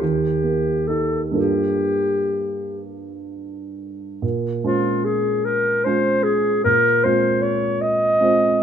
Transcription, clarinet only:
0.00 0.89 G4 soft
0.88 1.22 A4 soft
1.37 2.81 G4 medium
4.64 5.07 F4 medium
5.05 5.47 G#4 soft
5.45 5.86 A#4 medium
5.84 6.25 C5 medium
6.23 6.64 G#4 medium
6.64 7.06 A#4 medium
7.04 7.44 C5 medium
7.42 7.83 C#5 medium
7.81 8.62 D#5 medium

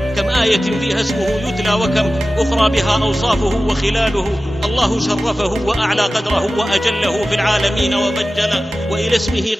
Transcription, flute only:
0.00 0.16 D5 medium
0.17 0.34 D5 medium
0.36 0.56 C5 medium
0.54 1.12 B4 medium
1.10 1.48 D5 medium
1.46 1.65 F#5 medium
1.65 1.71 E5 medium
1.84 2.23 D5 medium
2.21 2.60 D#5 medium
2.59 3.52 C#5 medium
6.31 6.48 D5 medium
6.49 7.07 B4 medium
7.06 7.26 D#5 loud
7.24 7.81 E5 loud
7.79 8.19 C#5 medium
8.17 8.35 D#5 loud
8.35 8.53 D#5 medium
8.54 8.60 C#5 medium
8.73 9.25 C#5 medium

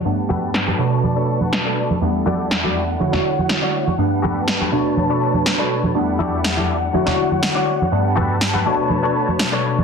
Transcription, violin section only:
0.05 0.78 G3 medium
0.05 2.00 B4 medium
0.05 0.78 F#5 medium
0.05 2.00 A5 medium
0.79 2.01 C#6 medium
2.02 3.00 G3 medium
2.02 3.00 E4 medium
2.02 2.99 A4 medium
2.02 3.00 D5 medium
2.02 4.70 F#5 medium
3.00 3.98 C#5 medium
3.99 4.72 G3 medium
3.99 5.94 B4 medium
3.99 5.94 A5 medium
4.73 5.95 C#5 medium
5.96 6.93 G3 medium
5.96 6.93 E4 medium
5.96 6.93 A4 medium
5.96 6.93 D5 medium
5.96 8.63 F#5 medium
6.94 7.91 C#5 medium
7.92 8.65 G3 medium
7.92 9.83 B4 medium
7.92 9.83 A5 medium
8.66 9.83 C#5 medium

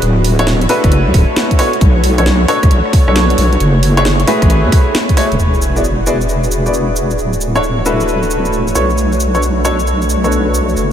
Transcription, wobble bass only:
0.02 0.66 D1 medium
0.84 1.08 F#1 medium
1.06 1.12 D2 medium
1.14 1.25 D1 loud
1.81 2.45 B1 medium
2.63 2.69 D2 medium
2.71 2.82 B1 medium
3.08 3.35 B1 medium
3.38 3.57 B1 medium
3.60 4.24 F#1 medium
4.42 4.66 A1 medium
4.64 4.70 F#2 medium
5.32 5.38 E1 medium
5.39 7.17 E1 medium
7.19 8.74 D1 medium
8.75 10.75 B1 medium
10.77 10.92 F#1 medium

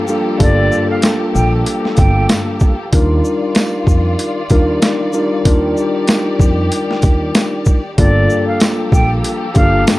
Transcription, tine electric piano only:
0.08 0.37 G3 medium
0.08 0.38 A#3 medium
0.08 0.38 D4 medium
0.08 0.39 F4 medium
0.08 0.39 A4 medium
0.38 2.74 G3 loud
0.38 2.74 A#3 medium
0.38 2.74 D4 medium
0.38 2.74 F4 medium
0.38 2.75 A4 loud
2.92 4.40 G3 medium
2.92 4.40 D4 medium
2.92 4.41 D#4 medium
2.92 4.41 F4 medium
2.92 4.41 A#4 loud
4.50 5.09 G3 medium
4.50 5.10 D4 medium
4.50 5.10 D#4 medium
4.50 5.10 F4 medium
4.50 5.10 A#4 loud
5.13 5.43 G3 medium
5.13 5.43 D4 medium
5.13 5.43 D#4 medium
5.13 5.44 F4 medium
5.13 5.44 A#4 medium
5.45 7.79 G3 medium
5.45 7.80 D4 medium
5.45 7.80 D#4 medium
5.45 7.80 F4 medium
5.45 7.80 A#4 loud
7.99 9.46 G3 medium
7.99 9.46 A#3 medium
7.99 9.46 D4 medium
7.99 9.47 F4 medium
7.99 9.47 A4 loud
9.54 9.98 G3 loud
9.54 9.98 A#3 medium
9.54 9.98 D4 medium
9.54 9.98 F4 medium
9.54 9.98 A4 loud

